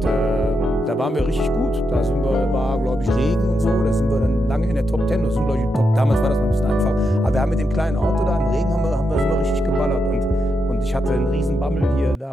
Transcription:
<<
  \new Staff \with { instrumentName = "Tine electric piano" } { \time 4/4 \key fis \minor \tempo 4 = 79 << { r1 | r2. <fis'' b''>8 <e'' a''>16 <b' e''>16~ | <b' e''>16 r4. r16 \tuplet 3/2 { r8. b''16 gis''8 } e''8 e''8 | r1 | } \\ { <e d' fis' gis' e''>8 r16 <e d' fis' gis' b'>8 r8 <e d' fis' gis' e''>8 r16 <e d' fis' gis' cis''>8 <g d' a' bes' f''>8. r16 | <a, a gis' b' cis''>8 r16 <a, a gis' b' cis''>4 r8. <a, a gis' b' cis''>4 r8 | <gis, gis fis' b' d''>8 r16 <gis, gis fis' b' d''>4 r8. <gis, gis fis' b' e''>4 r8 | <fis cis' gis' a' e''>8 r16 <fis cis' gis' a' e''>4 r8. <fis cis' gis' a' b'>4 <cis cis' eis' b' d''>8 | } >> }
  \new Staff \with { instrumentName = "808-style bass" } { \clef bass \time 4/4 \key fis \minor e,,8 e,,8 r8 e,,8 fis,,16 e,,16 g,,4. | a,,4. a,,2 a,8 | gis,,8 gis,,8. gis,16 gis,,4 gis,,4. | fis,,4. fis,,4 a,,4 cis,8 | }
>>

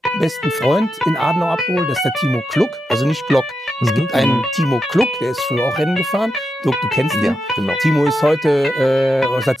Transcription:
\new Staff \with { instrumentName = "Clean electric guitar" } { \time 5/4 \key a \mixolydian \tempo 4 = 157 b'4 a'8 b'8 a'8 b'8 a'4 b'8 cis''8 | fis''8 d''8 cis''8 d''4 cis''8 b'8 d''8 b'8 cis''8 | cis''4 b'8 cis''8 b'8 cis''8 b'4 cis''8 d''8 | fis''8 cis''8 b'8 cis''4 b'8 a'8 cis''8 a'8 b'8 |
b'4 a'8 b'8 a'8 b'8 a'4 b'8 cis''8 | }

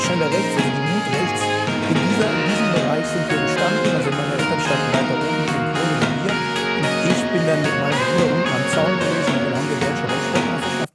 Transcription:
<<
  \new Staff \with { instrumentName = "Lead electric guitar" } { \time 4/4 \key ees \dorian \tempo 4 = 110 bes'4 aes'2 r8 bes'8~ | bes'8 ees''4. des''8 c''4 r8 | bes'8 aes'8 bes'4 r4. bes'8~ | bes'8 ees''4. des''8 c''4 des''8~ |
des''4. r2 r8 | }
  \new Staff \with { instrumentName = "Transistor combo organ" } { \time 4/4 \key ees \dorian r1 | <ees' f' ges'>8 <ees' f' ges'>8 <ees' f' ges'>8 <ees' f' ges'>8 <ees' f' ges'>8 <ees' f' ges'>8 <ees' f' ges'>8 <ees' f' ges'>8 | <ees' f' ges'>8 <ees' f' ges'>8 <ees' f' ges'>8 <ees' f' ges'>8 <ees' f' ges'>8 <ees' f' ges'>8 <ees' f' ges'>8 <bes ges' aes'>8~ | <bes ges' aes'>8 <bes ges' aes'>8 <bes ges' aes'>8 <bes ges' aes'>8 <bes ges' aes'>8 <bes ges' aes'>8 <bes ges' aes'>8 <bes ges' aes'>8 |
<bes ges' aes'>8 <bes ges' aes'>8 <bes ges' aes'>8 <bes ges' aes'>8 <bes ges' aes'>8 <bes ges' aes'>8 <bes ges' aes'>8 <bes ges' aes'>8 | }
  \new Staff \with { instrumentName = "Clean electric guitar" } { \time 4/4 \key ees \dorian <des' bes'>8 <ees' c''>8 <des' bes'>4 <bes ges'>8 <c' aes'>8 <ees' bes'>8 <c' aes'>8 | <ees' aes'>8 <des' bes'>8 <ees' aes'>4 <bes ges'>8 <c' aes'>4 <c' aes'>8 | <ees' bes'>8 <ees' c''>8 <ees' bes'>4 <bes ges'>8 <c' aes'>8 <ees' bes'>8 <des' aes'>8 | <des' aes'>8 <des' bes'>8 <des' aes'>4 <bes ges'>8 <c' aes'>4 <c' aes'>8 |
<des' bes'>8 <ees' c''>8 <des' bes'>4 <bes ges'>8 <c' aes'>8 <des' bes'>8 <c' aes'>8 | }
  \new Staff \with { instrumentName = "Overdriven electric guitar" } { \time 4/4 \key ees \dorian <bes, f aes des' aes'>8. <aes des' aes'>8. <f aes des' aes'>8 <aes bes ees' aes' c''>16 <ees' aes' c''>8. <bes ees' aes' c''>8 <bes ees' aes' c''>8 | <ees bes ges' bes'>8. <bes ges' bes'>8 <bes ges' bes'>4~ <bes ges' bes'>16 <f bes ges' bes'>8 <f bes ges' bes'>8 <f bes ges' bes'>8 | <ees bes ges' bes'>8. <bes ges' bes'>8 <bes ges' bes'>4~ <bes ges' bes'>16 <f bes ges' bes'>8 <f bes ges' bes'>8 <aes des' ges' bes'>8 | <ges aes des' ges' bes'>8. <des' ges' bes'>8 <des' ges' bes'>4~ <des' ges' bes'>16 <aes des' ges' bes'>8 <aes des' ges' bes'>8 <aes des' ges' bes'>8 |
<ges aes des' ges' bes'>8. <des' ges' bes'>8 <des' ges' bes'>4~ <des' ges' bes'>16 <aes des' ges' bes'>8 <aes des' ges' bes'>8 <aes des' ges' bes'>8 | }
  \new Staff \with { instrumentName = "Picked electric bass" } { \clef bass \time 4/4 \key ees \dorian bes,,8 bes,,8. r16 bes,,8 aes,,8 aes,,8 aes,,8 aes,,8 | ees,8 ees,8. r16 ees,8 ees,8 ees,8 ees,8 ees,8 | ees,8 ees,8. r16 ees,8 ees,8 ees,8 ees,8 ges,,8~ | ges,,8 ges,,8. r16 ges,,8 ges,,8 ges,,8 ges,,8 ges,,8 |
ges,,8 ges,,8. r16 ges,,8 ges,,8 ges,,8 ges,,8 ges,,8 | }
  \new DrumStaff \with { instrumentName = "Drums" } \drummode { \time 4/4 <hh bd>8 hho8 <hh bd sn>8 hho8 <hh bd>8 hho8 <bd sn>16 sn16 sn16 sn16 | <cymc bd>8 hho8 <hh bd sn>8 hho8 <hh bd>8 hho8 <hh bd sn>8 hho8 | <hh bd>8 hho8 <hh bd sn>8 hho8 <hh bd>8 hho8 <hh bd sn>8 <hho bd>8 | hh8 hho8 <hh bd sn>8 hho8 <hh bd>8 hho8 <hh bd sn>8 hho8 |
<hh bd>8 hho8 <hh bd sn>8 hho8 <hh bd>8 hho8 <hh bd sn>8 hho8 | }
>>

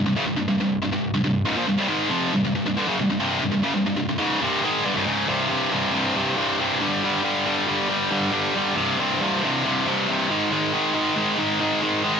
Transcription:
\new Staff \with { instrumentName = "Distorted electric guitar" } { \clef bass \time 4/4 \key c \minor \tempo 4 = 138 <c, g,>16 <fis, des>16 <c, g,>16 <c, g,>16 <c, g,>16 <c, g,>8 <c, g,>16 <c, g,>8 <c, g,>16 <c, g,>8 <des, aes,>16 <bes, f>16 <c, g,>16 | <c, g,>16 <aes, ees aes>8 <f, c f>8 <c, g,>16 <c, g,>16 <c, g,>16 <c, g,>16 <g, d>16 <fis, des>16 <c, g,>16 <c, g,>16 <c, g, c>8 <c, g,>16 | <c, g,>16 <fis, des>16 <c, g,>16 <c, g,>16 <c, g,>16 <c, g,>16 <des, aes, des>8 <c, g, c>8 <aes, ees aes>8 <g, d>16 <c, g,>16 <des, aes, des>8 | <c, g, c>8 <c, g, c>8 <c, g, c>8 <c, g, c>8 <c, g, c>8 <c, g, c>8 <c, g, c>8 <g, d g>8 |
<g, d g>8 <g, d g>8 <g, d g>8 <g, d g>8 <g, d g>8 <g, d g>8 <g, d g>8 <g, d g>8 | <c, g, c>8 <c, g, c>8 <c, g, c>8 <c, g, c>8 <c, g, c>8 <c, g, c>8 <c, g, c>8 <aes, ees aes>8 | <aes, ees aes>8 <aes, ees aes>8 <aes, ees aes>8 <aes, ees aes>8 <aes, ees aes>8 <aes, ees aes>8 <aes, ees aes>8 <aes, ees aes>8 | }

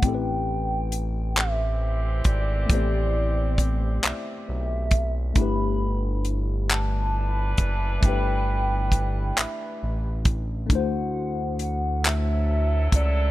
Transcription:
<<
  \new Staff \with { instrumentName = "Soft synth lead" } { \time 6/8 \key g \major \tempo 4. = 45 g''4. e''4 d''8 | r4. e''4. | b''4 r8 a''4. | g''4. e''4 r8 |
fis''4 fis''8 e''4 d''8 | }
  \new Staff \with { instrumentName = "Tine electric piano" } { \time 6/8 \key g \major <a c' e' g' a' b'>2. | <a b c' e' g' d''>2. | <a d' e' g' b'>2. | <a d' e' g' b'>2. |
<a d' e' f' fis' c''>2. | }
  \new Staff \with { instrumentName = "Horn section" } { \time 6/8 \key g \major r4. <e c' g'>4.~ | <e c' g'>2~ <e c' g'>8 r8 | r4. <e d' b'>4.~ | <e d' b'>2~ <e d' b'>8 r8 |
r4. <fis e' a'>4. | }
  \new Staff \with { instrumentName = "Analog synth bass" } { \clef bass \time 6/8 \key g \major a,,2~ a,,8 aes,,8 | a,,4. b,,8 b,,4 | g,,2~ g,,8 fis,,8 | g,,4. a,,8 a,,4 |
d,2~ d,8 cis,8 | }
  \new DrumStaff \with { instrumentName = "Drums" } \drummode { \time 6/8 <hh bd>4 hh8 <hc hh>4 <hh bd>8 | <hh bd>4 <hh bd>8 <hc hh>4 <hh bd>8 | <hh bd>4 hh8 <hc hh>4 <hh bd>8 | <hh bd>4 <hh bd>8 <hc hh>4 <hh bd>8 |
<hh bd>4 hh8 <hc hh>4 <hh bd>8 | }
>>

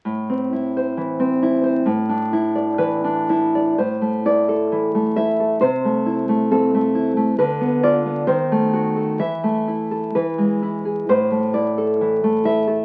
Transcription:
\new Staff \with { instrumentName = "Nylon-string guitar" } { \time 2/4 \key a \minor \tempo 4 = 66 << { r2 | r4 b'4 | c''8 d''4 e''8 | c''4 a'4 |
b'8 d''8 bis'4 | e''4 b'4 | c''8 d''4 e''8 | } \\ { a,16 c'16 e'16 c''16 e16 c'16 e'16 c''16 | a,16 d'16 e'16 d''16 e16 d'16 e'16 d''16 | a,16 a16 e'16 a'16 e16 a16 e'16 a'16 | c16 a16 e'16 a16 c'16 a16 e'16 a16 |
d16 b16 f'16 b16 dis16 a16 fis'16 a'16 | e16 a16 e'16 a'16 e16 gis16 e'16 gis'16 | a,16 a16 e'16 a'16 e16 a16 e'16 a'16 | } >> }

